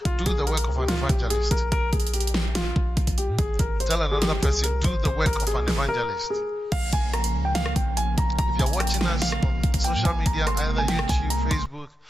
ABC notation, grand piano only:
X:1
M:4/4
L:1/16
Q:1/4=144
K:Bbdor
V:1 name="Grand piano"
F2 A2 B3 G F2 G2 A2 B2 | B2 A2 G4 F6 G2 | A2 B2 c3 A G2 A2 B2 c2 | c2 B2 A4 B4 A4 |
f2 a2 b3 g f2 g2 a2 b2 | b2 a2 g4 f6 g2 | a2 b2 c'3 a g2 a2 b2 c'2 |]